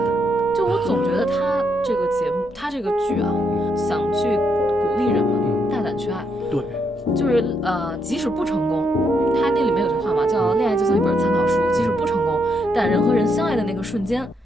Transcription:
Already playing: upright piano B2 F#3 G#3 C#4 D#4, flugelhorn A#4
0.85 upright piano F#3 B3 C#4
0.89 flugelhorn B4
1.20 flugelhorn C#5
1.86 flugelhorn B4
2.86 flugelhorn G#4
3.09 upright piano F2 F3
3.15 upright piano G#3 D#4
3.20 flugelhorn G#4, upright piano G5
4.12 upright piano D#5
4.37 upright piano D5
4.59 upright piano C5
4.84 upright piano G#4
5.06 upright piano A#2 G#3 F4
5.10 upright piano D4 F#4
6.06 upright piano G#4
6.41 upright piano A#4
6.74 upright piano D5
7.06 upright piano D#2 D#3 F#3 C#4 F4
8.11 flugelhorn D#4
8.94 upright piano C2 C3
9.00 upright piano A#3 C#4
9.05 upright piano E4, flugelhorn A#4
10.03 flugelhorn A4
10.68 flugelhorn G4
10.88 upright piano F2 F3
10.94 upright piano G#3 B3
11.00 upright piano D#4, flugelhorn B4
11.97 flugelhorn A#4
12.63 flugelhorn G#4
12.84 upright piano A#2 F3
12.89 upright piano G#3 B3
12.94 upright piano D4

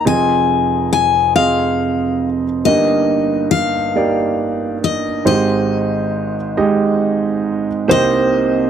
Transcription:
0.05 upright piano F1 F2 C4 F4 G#4 D#5, steel-string acoustic guitar G#5
0.93 steel-string acoustic guitar G#5
1.35 upright piano C4 F4 G#4 D#5, steel-string acoustic guitar F5
2.65 upright piano G1 G2 A#3 D#4 G4 D#5, steel-string acoustic guitar D#5
3.51 steel-string acoustic guitar F5
3.96 upright piano A#3 D#4 G4 D5
4.84 steel-string acoustic guitar D#5
5.25 upright piano G#1 G#2 G#3 D#4 G4 C5, steel-string acoustic guitar D#5
6.57 upright piano G#3 D#4 G4 D#5
7.88 upright piano C2 C3 A#3 D#4 G4 C5, clean electric guitar C5, steel-string acoustic guitar D#5

